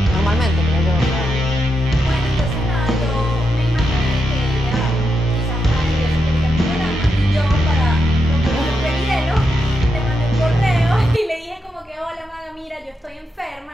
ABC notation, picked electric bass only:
X:1
M:4/4
L:1/8
Q:1/4=64
K:Cm
V:1 name="Picked electric bass" clef=bass
E,,,2 C,,2 C,,, B,,,3 | C,,,2 B,,,2 E,,,2 F,,, G,,, | E,,,2 C,,2 C,,, B,,,3 |]